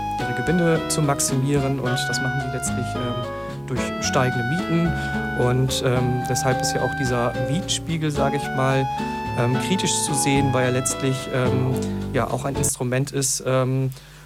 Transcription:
Already playing: upright bass G#1, nylon-string guitar G#3 D#4 F#4 B4, harmonica G#5
0.19 nylon-string guitar D#4 F#4 B4, harmonica F#5, kick, cross-stick, snare
0.46 upright bass D#2, nylon-string guitar D#3, kick, snare
0.74 nylon-string guitar D#4 F#4 B4, harmonica E5, snare
1.02 harmonica D#5, snare
1.28 upright bass G#1, nylon-string guitar B3 F4 G#4, kick, cross-stick, snare
1.56 upright bass C#2, nylon-string guitar C#3, harmonica F5, kick, snare
1.84 upright bass C#2, harmonica C#5 D#5 F#5, snare
2.11 nylon-string guitar B3 F4 G#4, cross-stick, snare
2.39 harmonica F5, kick, snare
2.66 upright bass G#1, nylon-string guitar G#3, kick, cross-stick, snare
2.94 nylon-string guitar B3 F4 G#4, harmonica D#5, snare
3.22 harmonica C#5, snare
3.48 upright bass C#2, kick, snare
3.76 upright bass F#2, nylon-string guitar F#3 A3 E4 G#4, harmonica B4 C#5 E5, kick, cross-stick, snare
4.03 upright bass F#2, harmonica F#5, snare
4.31 snare
4.58 nylon-string guitar A3 E4 G#4, harmonica E5, kick, cross-stick, snare
4.85 upright bass C#2, nylon-string guitar C#3, harmonica F#5, kick, snare
5.13 nylon-string guitar A3 E4 G#4, snare
5.41 snare
5.67 upright bass E2, nylon-string guitar C#4 G4 C5, kick, cross-stick, snare
5.95 upright bass D#2, nylon-string guitar D#3, harmonica G5, kick, snare
6.22 upright bass D#2, snare
6.50 nylon-string guitar C#4 G4 C5, cross-stick, snare
6.78 kick, snare
7.05 upright bass A#1, nylon-string guitar A#2, kick, cross-stick, snare
7.33 nylon-string guitar C#4 G4 C5, snare
7.61 snare
7.88 upright bass D#2, kick, snare
8.15 upright bass D2, nylon-string guitar D3 A3 B3 F#4, harmonica G#5, kick, cross-stick, snare
8.42 upright bass D2, harmonica F#5, snare
8.70 harmonica G#5, snare
8.97 nylon-string guitar A3 B3 F#4, harmonica A5, kick, cross-stick, snare
9.25 upright bass A1, nylon-string guitar A2, kick, snare
9.53 nylon-string guitar A3 B3 F#4, harmonica E5 F#5 A5, snare
9.81 snare
10.07 upright bass A1, nylon-string guitar D4 F#4 B4, harmonica G#5, kick, cross-stick, snare
10.35 upright bass G#1, nylon-string guitar G#3, kick, snare
10.61 upright bass G#1, harmonica E5, snare
10.89 nylon-string guitar D4 F#4 B4, cross-stick, snare
11.17 kick, snare
11.44 upright bass G1, nylon-string guitar G3 B3 F4 A4, kick, cross-stick, snare
11.71 nylon-string guitar B3 F4 A4, snare
12.00 snare
12.27 upright bass C#2, kick, snare
12.54 upright bass F#1, nylon-string guitar F#3 C#4 E4 A4, kick, cross-stick, snare

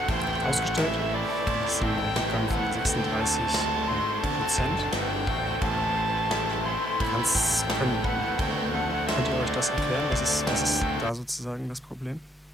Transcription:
Already playing: clean electric guitar A3 C4 C5, overdriven electric guitar A4
0.08 fingered electric bass A1, overdriven electric guitar A2 E3 A3 C4 E4 A4, clean electric guitar C5, violin G5, kick, crash
0.25 overdriven electric guitar A3 C4 E4 A4
0.42 clean electric guitar A3 C5, violin F#5
0.60 overdriven electric guitar A3 C4 E4 A4
0.77 overdriven electric guitar A2 E3 A3 C4 E4 A4, violin E5, snare, crash
1.12 overdriven electric guitar E3 A3 C4 E4 A4, clean electric guitar B4, violin D5
1.29 overdriven electric guitar A3 C4 E4 A4
1.47 fingered electric bass A2, clean electric guitar E4 C5, kick, crash
1.64 overdriven electric guitar A3 C4 E4 A4
1.81 fingered electric bass A1, overdriven electric guitar E3 A3 C4 E4 A4, clean electric guitar A4, violin G5, kick
1.98 overdriven electric guitar C4 E4 A4, muted overdriven electric guitar stroke
2.03 overdriven electric guitar A3
2.16 overdriven electric guitar A2 E3 A3 C4 E4 A4, snare, crash
2.34 muted overdriven electric guitar stroke
2.50 overdriven electric guitar E3 A3 C4 E4 A4, clean electric guitar B4, violin F#5, kick
2.67 overdriven electric guitar A3 C4 E4 A4
2.84 fingered electric bass D2, overdriven electric guitar D3 A3 C4 F#4 A4, violin G5, kick, crash
3.02 overdriven electric guitar C4 F#4 A4
3.06 overdriven electric guitar A3
3.20 clean electric guitar A3 A4, violin A5
3.36 overdriven electric guitar C4 F#4 A4
3.53 overdriven electric guitar D3 A3 C4 F#4 A4, clean electric guitar C5, snare, crash
3.88 overdriven electric guitar D3 A3 C4 F#4 A4, violin C6
4.06 overdriven electric guitar C4 F#4 A4
4.22 fingered electric bass D3, clean electric guitar A4, violin A5, kick, crash
4.40 overdriven electric guitar A3 C4 F#4 A4
4.58 fingered electric bass F#1, overdriven electric guitar D3 A3 C4 F#4 A4, clean electric guitar C5, kick
4.75 overdriven electric guitar C4 F#4 A4, muted overdriven electric guitar stroke, snare
4.91 fingered electric bass G1, overdriven electric guitar D3 A3 C4 F#4 A4, clean electric guitar B4, violin G5, snare, crash
5.11 muted overdriven electric guitar stroke
5.27 fingered electric bass A1, overdriven electric guitar D3 A3 C4 F#4 A4, clean electric guitar C5, kick
5.45 overdriven electric guitar A3 C4 F#4 A4
5.62 fingered electric bass A1, overdriven electric guitar A2 E3 A3 C4 E4 A4, clean electric guitar C5, violin A5, kick, crash
5.78 overdriven electric guitar A3 C4 E4 A4
5.96 clean electric guitar A3 C5
6.13 overdriven electric guitar A3 C4 E4 A4
6.29 overdriven electric guitar A2 E3 A3 C4 E4 A4, snare, crash
6.48 snare
6.64 overdriven electric guitar E3 A3 C4 E4 A4, clean electric guitar C5, violin C6
6.82 overdriven electric guitar A3 C4 E4 A4
7.00 fingered electric bass A2, clean electric guitar E4 C5, violin B5, kick, crash
7.16 overdriven electric guitar A3 C4 E4 A4
7.34 fingered electric bass A1, overdriven electric guitar E3 A3 C4 E4 A4, clean electric guitar A4, violin G5, kick
7.51 overdriven electric guitar A3 C4 E4 A4, muted overdriven electric guitar stroke, snare
7.68 overdriven electric guitar A2 E3 A3 C4 E4 A4, snare, crash
7.87 muted overdriven electric guitar stroke
8.04 overdriven electric guitar E3 A3 C4 E4 A4, clean electric guitar B4, violin F#5, kick
8.21 overdriven electric guitar A3 C4 E4 A4
8.38 fingered electric bass D2, overdriven electric guitar D3 A3 C4 F#4 A4, violin G5, kick, crash
8.56 overdriven electric guitar A3 C4 F#4 A4
8.73 clean electric guitar A3 A4, violin F#5
8.89 overdriven electric guitar C4 F#4 A4
9.07 overdriven electric guitar D3 A3 C4 F#4 A4, clean electric guitar C5, violin E5, snare, crash
9.42 overdriven electric guitar D3 A3 C4 F#4 A4, violin D5
9.59 overdriven electric guitar C4 F#4 A4
9.78 fingered electric bass D3, clean electric guitar A4, kick, crash
9.94 overdriven electric guitar A3 C4 F#4 A4
10.11 fingered electric bass D2, overdriven electric guitar D3 A3 C4 F#4 A4, clean electric guitar C5, kick
10.29 overdriven electric guitar C4 F#4 A4, muted overdriven electric guitar stroke
10.45 overdriven electric guitar D3 A3 C4 F#4 A4, clean electric guitar B4, violin G5, snare, crash
10.64 muted overdriven electric guitar stroke
10.80 overdriven electric guitar D3 A3 C4 F#4 A4, clean electric guitar C5, kick
10.98 overdriven electric guitar A3 C4 F#4 A4

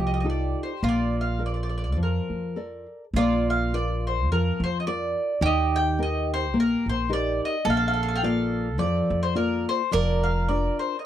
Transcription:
Already playing: upright bass C2, nylon-string guitar F3, mandolin G4
0.07 mandolin D#5
0.14 mandolin D#5
0.20 nylon-string guitar D#4, mandolin D#5
0.25 nylon-string guitar F4 A4
0.30 mandolin D5
0.63 mandolin C5
0.83 upright bass A#1, nylon-string guitar A#3, mandolin F4
0.89 mandolin D5
1.21 mandolin F5
1.39 nylon-string guitar A4 A#4 D5
1.46 mandolin D5
1.54 mandolin D5
1.63 mandolin D5
1.69 mandolin D5
1.78 mandolin D5
1.84 mandolin D5
1.92 mandolin D5
1.97 upright bass F2, nylon-string guitar F3
2.03 mandolin A#4
2.30 upright bass F2
2.56 nylon-string guitar A4 A#4 D5
3.13 upright bass A#1, nylon-string guitar A#3, mandolin F4
3.18 mandolin D5
3.50 mandolin F5
3.73 nylon-string guitar F4 A#4 D5, mandolin D5
4.07 mandolin C5
4.29 upright bass F2, nylon-string guitar F3, mandolin A#4
4.60 upright bass F2, mandolin C5
4.80 mandolin D#5
4.87 nylon-string guitar F4 A#4 D5, mandolin D5
5.41 upright bass D#2, nylon-string guitar D#3, mandolin G4
5.46 mandolin D#5
5.76 mandolin G5
5.99 nylon-string guitar D#4 G4 A#4
6.03 mandolin D#5
6.34 mandolin C5
6.54 upright bass A#1, nylon-string guitar A#3
6.60 mandolin A#4
6.86 upright bass A#1, mandolin C5
7.09 nylon-string guitar D#4 G4 A#4, mandolin D5
7.45 mandolin D#5
7.64 upright bass A#1, nylon-string guitar A#3, mandolin A4
7.70 mandolin F5
7.77 mandolin F5
7.88 mandolin F5
7.94 mandolin F5
8.03 mandolin F5
8.08 mandolin F5
8.15 mandolin F5 G5
8.23 nylon-string guitar A#3 F4 D5, mandolin F5
8.78 upright bass F2, nylon-string guitar F3, mandolin D5
9.10 upright bass F2
9.23 mandolin C5
9.35 nylon-string guitar A#3 F4 D5, mandolin A#4
9.69 mandolin C5
9.91 upright bass F1, nylon-string guitar F3, mandolin A#4 D5
10.24 mandolin F5
10.48 nylon-string guitar D4 F4 A#4, mandolin D5
10.79 mandolin C5
10.99 mandolin D#5

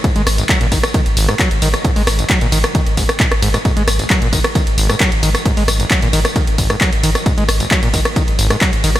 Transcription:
0.04 acid bass G#2, kick, closed hi-hat, ride, tambourine
0.16 sub bass G#1, acid bass G#3, closed hi-hat, ride
0.27 sub bass G#1, cross-stick, open hi-hat, ride, tambourine
0.38 acid bass G#1, closed hi-hat, ride, tambourine
0.49 acid bass F#3, kick, clap, closed hi-hat, ride, tambourine
0.61 sub bass G#1, acid bass A#2, closed hi-hat, ride
0.72 sub bass G#1, acid bass D#3, kick, open hi-hat, ride, tambourine
0.83 cross-stick, closed hi-hat, ride, tambourine
0.94 acid bass D#3, kick, closed hi-hat, ride, tambourine
1.06 sub bass G#1, closed hi-hat, ride
1.17 sub bass G#1, acid bass G#1, open hi-hat, ride, tambourine
1.29 acid bass G#2, cross-stick, ride, tambourine
1.39 acid bass F#3, kick, clap, closed hi-hat, ride, tambourine
1.51 sub bass G#1, closed hi-hat, ride
1.62 sub bass G#1, acid bass D#3, open hi-hat, ride, tambourine
1.74 cross-stick, closed hi-hat, ride, tambourine
1.85 acid bass G#2, kick, closed hi-hat, ride, tambourine
1.96 sub bass G#1, acid bass G#3, open hi-hat, ride
2.07 sub bass G#1, cross-stick, open hi-hat, ride, tambourine
2.19 acid bass G#1, closed hi-hat, ride, tambourine
2.30 acid bass F#3, kick, clap, closed hi-hat, ride, tambourine
2.41 sub bass G#1, acid bass A#2, closed hi-hat, ride
2.52 sub bass G#1, acid bass D#3, open hi-hat, ride, tambourine
2.64 cross-stick, closed hi-hat, ride, tambourine
2.75 acid bass D#3, kick, closed hi-hat, ride, tambourine
2.86 sub bass G#1, closed hi-hat, ride
2.97 sub bass G#1, acid bass G#2, kick, open hi-hat, ride, tambourine
3.09 cross-stick, closed hi-hat, ride, tambourine
3.20 acid bass A#2, kick, clap, closed hi-hat, ride, tambourine
3.32 sub bass G#1, cross-stick, closed hi-hat, ride
3.42 sub bass G#1, acid bass G#2, open hi-hat, ride, tambourine
3.54 acid bass G#2, cross-stick, closed hi-hat, ride, tambourine
3.65 acid bass G#2, kick, closed hi-hat, ride, tambourine
3.77 sub bass G#1, acid bass G#3, closed hi-hat, ride
3.88 sub bass G#1, cross-stick, open hi-hat, ride, tambourine
3.99 acid bass G#1, closed hi-hat, ride, tambourine
4.10 acid bass F#3, kick, clap, closed hi-hat, ride, tambourine
4.22 sub bass G#1, acid bass A#2, closed hi-hat, ride
4.33 sub bass G#1, acid bass D#3, kick, open hi-hat, ride, tambourine
4.44 cross-stick, closed hi-hat, ride, tambourine
4.55 acid bass D#3, kick, closed hi-hat, ride, tambourine
4.67 sub bass G#1, closed hi-hat, ride
4.78 sub bass G#1, acid bass G#1, open hi-hat, ride, tambourine
4.89 acid bass G#2, cross-stick, closed hi-hat, ride, tambourine
5.00 acid bass F#3, kick, clap, closed hi-hat, ride, tambourine
5.12 sub bass G#1, closed hi-hat, ride
5.23 sub bass G#1, acid bass D#3, open hi-hat, ride, tambourine
5.35 cross-stick, closed hi-hat, ride, tambourine
5.45 acid bass G#2, kick, closed hi-hat, ride, tambourine
5.57 sub bass G#1, acid bass G#3, open hi-hat, ride
5.68 sub bass G#1, cross-stick, open hi-hat, ride, tambourine
5.80 acid bass G#1, closed hi-hat, ride, tambourine
5.91 acid bass F#3, kick, clap, closed hi-hat, ride, tambourine
6.02 sub bass G#1, acid bass A#2, closed hi-hat, ride
6.13 sub bass G#1, acid bass D#3, open hi-hat, ride, tambourine
6.25 cross-stick, closed hi-hat, ride, tambourine
6.36 acid bass D#3, kick, closed hi-hat, ride, tambourine
6.47 sub bass G#1, closed hi-hat, ride
6.58 acid bass G#1, sub bass G#1, kick, open hi-hat, ride, tambourine
6.70 acid bass G#2, cross-stick, closed hi-hat, ride, tambourine
6.81 acid bass F#3, kick, clap, closed hi-hat, ride, tambourine
6.92 sub bass G#1, closed hi-hat, ride
7.03 sub bass G#1, acid bass D#3, open hi-hat, ride, tambourine
7.15 cross-stick, closed hi-hat, ride, tambourine
7.26 acid bass G#2, kick, closed hi-hat, ride, tambourine
7.38 sub bass G#1, acid bass G#3, closed hi-hat, ride
7.48 sub bass G#1, cross-stick, open hi-hat, ride, tambourine
7.60 acid bass G#1, closed hi-hat, ride, tambourine
7.71 acid bass F#3, kick, clap, closed hi-hat, ride, tambourine
7.83 sub bass G#1, acid bass A#2, closed hi-hat, ride
7.94 sub bass G#1, acid bass D#3, kick, open hi-hat, ride, tambourine
8.05 cross-stick, closed hi-hat, ride, tambourine
8.16 acid bass D#3, kick, closed hi-hat, ride, tambourine
8.28 sub bass G#1, closed hi-hat, ride
8.39 acid bass G#1, sub bass G#1, open hi-hat, ride, tambourine
8.50 acid bass G#2, cross-stick, closed hi-hat, ride, tambourine
8.61 acid bass F#3, kick, clap, closed hi-hat, ride, tambourine
8.73 sub bass G#1, closed hi-hat, ride
8.84 sub bass G#1, acid bass D#3, open hi-hat, ride, tambourine
8.96 cross-stick, closed hi-hat, ride, tambourine

